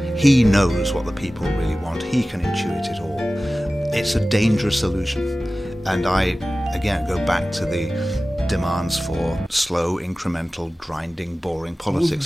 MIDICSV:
0, 0, Header, 1, 5, 480
1, 0, Start_track
1, 0, Key_signature, -2, "minor"
1, 0, Tempo, 496689
1, 426, Time_signature, 4, 2, 24, 8
1, 9145, End_track
2, 0, Start_track
2, 0, Title_t, "Vibraphone"
2, 0, Program_c, 0, 11
2, 0, Note_on_c, 0, 72, 84
2, 161, Note_off_c, 0, 72, 0
2, 208, Note_on_c, 0, 70, 82
2, 430, Note_off_c, 0, 70, 0
2, 453, Note_on_c, 0, 69, 74
2, 672, Note_off_c, 0, 69, 0
2, 677, Note_on_c, 0, 72, 102
2, 817, Note_off_c, 0, 72, 0
2, 2362, Note_on_c, 0, 79, 95
2, 2599, Note_off_c, 0, 79, 0
2, 2603, Note_on_c, 0, 77, 91
2, 3087, Note_off_c, 0, 77, 0
2, 3094, Note_on_c, 0, 74, 87
2, 3563, Note_off_c, 0, 74, 0
2, 3575, Note_on_c, 0, 74, 91
2, 4007, Note_off_c, 0, 74, 0
2, 4045, Note_on_c, 0, 72, 78
2, 4281, Note_off_c, 0, 72, 0
2, 4294, Note_on_c, 0, 71, 74
2, 5681, Note_off_c, 0, 71, 0
2, 6208, Note_on_c, 0, 79, 96
2, 6440, Note_on_c, 0, 77, 97
2, 6443, Note_off_c, 0, 79, 0
2, 6927, Note_off_c, 0, 77, 0
2, 6929, Note_on_c, 0, 74, 87
2, 7411, Note_off_c, 0, 74, 0
2, 7413, Note_on_c, 0, 72, 84
2, 7887, Note_on_c, 0, 74, 77
2, 7894, Note_off_c, 0, 72, 0
2, 8100, Note_off_c, 0, 74, 0
2, 8122, Note_on_c, 0, 76, 80
2, 9145, Note_off_c, 0, 76, 0
2, 9145, End_track
3, 0, Start_track
3, 0, Title_t, "Grand piano"
3, 0, Program_c, 1, 0
3, 0, Control_c, 1, 64, 127
3, 0, Note_on_c, 1, 60, 62
3, 0, Note_on_c, 1, 68, 58
3, 0, Note_on_c, 1, 70, 52
3, 0, Note_on_c, 1, 77, 67
3, 373, Note_off_c, 1, 60, 0
3, 382, Note_off_c, 1, 68, 0
3, 392, Note_off_c, 1, 70, 0
3, 398, Note_on_c, 1, 60, 52
3, 403, Note_off_c, 1, 77, 0
3, 415, Note_on_c, 1, 67, 48
3, 436, Note_on_c, 1, 69, 49
3, 439, Control_c, 1, 64, 0
3, 455, Note_on_c, 1, 75, 61
3, 588, Control_c, 1, 64, 127
3, 1347, Note_off_c, 1, 60, 0
3, 1359, Note_off_c, 1, 67, 0
3, 1362, Note_on_c, 1, 60, 63
3, 1370, Note_off_c, 1, 69, 0
3, 1378, Note_on_c, 1, 68, 61
3, 1380, Note_off_c, 1, 75, 0
3, 1397, Note_on_c, 1, 70, 59
3, 1398, Control_c, 1, 64, 0
3, 1416, Note_on_c, 1, 78, 76
3, 1563, Control_c, 1, 64, 127
3, 2313, Note_off_c, 1, 60, 0
3, 2321, Note_off_c, 1, 68, 0
3, 2331, Note_off_c, 1, 70, 0
3, 2340, Note_off_c, 1, 78, 0
3, 2358, Control_c, 1, 64, 0
3, 9145, End_track
4, 0, Start_track
4, 0, Title_t, "Nylon-string guitar"
4, 0, Program_c, 2, 24
4, 0, Note_on_c, 2, 51, 61
4, 0, Note_on_c, 2, 53, 59
4, 0, Note_on_c, 2, 58, 62
4, 0, Note_on_c, 2, 60, 67
4, 401, Note_off_c, 2, 51, 0
4, 408, Note_off_c, 2, 53, 0
4, 408, Note_off_c, 2, 58, 0
4, 409, Note_off_c, 2, 60, 0
4, 421, Note_on_c, 2, 45, 55
4, 429, Note_on_c, 2, 55, 59
4, 433, Note_on_c, 2, 60, 62
4, 433, Note_on_c, 2, 63, 66
4, 567, Note_off_c, 2, 55, 0
4, 567, Note_off_c, 2, 60, 0
4, 570, Note_off_c, 2, 63, 0
4, 669, Note_on_c, 2, 55, 60
4, 672, Note_on_c, 2, 60, 58
4, 675, Note_on_c, 2, 63, 69
4, 1347, Note_off_c, 2, 55, 0
4, 1349, Note_off_c, 2, 60, 0
4, 1350, Note_off_c, 2, 63, 0
4, 1359, Note_off_c, 2, 45, 0
4, 1394, Note_on_c, 2, 56, 65
4, 1397, Note_on_c, 2, 60, 63
4, 1399, Note_on_c, 2, 66, 58
4, 1403, Note_on_c, 2, 70, 72
4, 1699, Note_off_c, 2, 60, 0
4, 1699, Note_off_c, 2, 66, 0
4, 1703, Note_off_c, 2, 70, 0
4, 1876, Note_on_c, 2, 60, 60
4, 1880, Note_on_c, 2, 66, 60
4, 1886, Note_on_c, 2, 70, 72
4, 2179, Note_off_c, 2, 60, 0
4, 2181, Note_off_c, 2, 66, 0
4, 2183, Note_off_c, 2, 70, 0
4, 2325, Note_off_c, 2, 56, 0
4, 2348, Note_on_c, 2, 55, 53
4, 2350, Note_on_c, 2, 58, 54
4, 2352, Note_on_c, 2, 65, 55
4, 2358, Note_on_c, 2, 69, 60
4, 2822, Note_off_c, 2, 58, 0
4, 2824, Note_off_c, 2, 65, 0
4, 2827, Note_off_c, 2, 69, 0
4, 3067, Note_on_c, 2, 58, 58
4, 3075, Note_on_c, 2, 65, 59
4, 3080, Note_on_c, 2, 69, 64
4, 3282, Note_off_c, 2, 55, 0
4, 3317, Note_on_c, 2, 50, 57
4, 3747, Note_off_c, 2, 58, 0
4, 3751, Note_off_c, 2, 65, 0
4, 3752, Note_off_c, 2, 69, 0
4, 3781, Note_on_c, 2, 58, 55
4, 3790, Note_on_c, 2, 65, 52
4, 3792, Note_on_c, 2, 69, 63
4, 4092, Note_off_c, 2, 58, 0
4, 4096, Note_off_c, 2, 69, 0
4, 4097, Note_off_c, 2, 65, 0
4, 4247, Note_off_c, 2, 50, 0
4, 4265, Note_on_c, 2, 49, 52
4, 4270, Note_on_c, 2, 59, 50
4, 4272, Note_on_c, 2, 65, 55
4, 4744, Note_off_c, 2, 59, 0
4, 4746, Note_off_c, 2, 65, 0
4, 4982, Note_on_c, 2, 59, 64
4, 4983, Note_on_c, 2, 65, 63
4, 5202, Note_off_c, 2, 49, 0
4, 5222, Note_on_c, 2, 44, 56
4, 5665, Note_off_c, 2, 65, 0
4, 5666, Note_off_c, 2, 59, 0
4, 5713, Note_on_c, 2, 59, 63
4, 5719, Note_on_c, 2, 70, 58
4, 5720, Note_on_c, 2, 65, 57
4, 6151, Note_off_c, 2, 59, 0
4, 6153, Note_off_c, 2, 65, 0
4, 6154, Note_off_c, 2, 70, 0
4, 6160, Note_off_c, 2, 44, 0
4, 6187, Note_on_c, 2, 48, 51
4, 6193, Note_on_c, 2, 51, 50
4, 6197, Note_on_c, 2, 58, 52
4, 6199, Note_on_c, 2, 62, 60
4, 6870, Note_off_c, 2, 51, 0
4, 6871, Note_off_c, 2, 62, 0
4, 6873, Note_off_c, 2, 58, 0
4, 6909, Note_on_c, 2, 51, 66
4, 6917, Note_on_c, 2, 58, 60
4, 6921, Note_on_c, 2, 62, 67
4, 7124, Note_off_c, 2, 48, 0
4, 7142, Note_on_c, 2, 43, 57
4, 7589, Note_off_c, 2, 51, 0
4, 7593, Note_off_c, 2, 58, 0
4, 7595, Note_off_c, 2, 62, 0
4, 7623, Note_on_c, 2, 51, 56
4, 7628, Note_on_c, 2, 58, 54
4, 7629, Note_on_c, 2, 62, 58
4, 7935, Note_off_c, 2, 51, 0
4, 7935, Note_off_c, 2, 58, 0
4, 7937, Note_off_c, 2, 62, 0
4, 8080, Note_off_c, 2, 43, 0
4, 8100, Note_on_c, 2, 52, 53
4, 8102, Note_on_c, 2, 48, 49
4, 8110, Note_on_c, 2, 58, 50
4, 8112, Note_on_c, 2, 61, 51
4, 8784, Note_off_c, 2, 52, 0
4, 8787, Note_off_c, 2, 58, 0
4, 8790, Note_off_c, 2, 61, 0
4, 8824, Note_on_c, 2, 52, 60
4, 8828, Note_on_c, 2, 58, 59
4, 8835, Note_on_c, 2, 61, 73
4, 9040, Note_off_c, 2, 48, 0
4, 9059, Note_on_c, 2, 43, 55
4, 9145, Note_off_c, 2, 43, 0
4, 9145, Note_off_c, 2, 52, 0
4, 9145, Note_off_c, 2, 58, 0
4, 9145, Note_off_c, 2, 61, 0
4, 9145, End_track
5, 0, Start_track
5, 0, Title_t, "Upright bass"
5, 0, Program_c, 3, 32
5, 0, Note_on_c, 3, 39, 90
5, 384, Note_off_c, 3, 39, 0
5, 420, Note_on_c, 3, 33, 99
5, 1103, Note_off_c, 3, 33, 0
5, 1142, Note_on_c, 3, 39, 85
5, 1380, Note_on_c, 3, 32, 103
5, 1394, Note_off_c, 3, 39, 0
5, 1605, Note_off_c, 3, 32, 0
5, 1622, Note_on_c, 3, 39, 84
5, 2304, Note_off_c, 3, 39, 0
5, 2345, Note_on_c, 3, 43, 86
5, 3266, Note_off_c, 3, 43, 0
5, 3300, Note_on_c, 3, 38, 82
5, 3525, Note_off_c, 3, 38, 0
5, 3537, Note_on_c, 3, 38, 83
5, 3987, Note_off_c, 3, 38, 0
5, 4021, Note_on_c, 3, 43, 88
5, 4245, Note_off_c, 3, 43, 0
5, 4264, Note_on_c, 3, 37, 86
5, 5186, Note_off_c, 3, 37, 0
5, 5220, Note_on_c, 3, 32, 88
5, 5446, Note_off_c, 3, 32, 0
5, 5460, Note_on_c, 3, 32, 88
5, 5909, Note_off_c, 3, 32, 0
5, 5945, Note_on_c, 3, 35, 94
5, 6168, Note_off_c, 3, 35, 0
5, 6188, Note_on_c, 3, 36, 85
5, 7108, Note_off_c, 3, 36, 0
5, 7139, Note_on_c, 3, 43, 90
5, 7365, Note_off_c, 3, 43, 0
5, 7381, Note_on_c, 3, 43, 87
5, 7829, Note_off_c, 3, 43, 0
5, 7860, Note_on_c, 3, 36, 96
5, 8086, Note_off_c, 3, 36, 0
5, 8099, Note_on_c, 3, 36, 90
5, 9023, Note_off_c, 3, 36, 0
5, 9059, Note_on_c, 3, 43, 86
5, 9145, Note_off_c, 3, 43, 0
5, 9145, End_track
0, 0, End_of_file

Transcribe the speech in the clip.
He knows what the people really want. He can intuit it all it's a dangerous solution. And I, again, go back to the demands for slow, incremental, grinding, boring politics.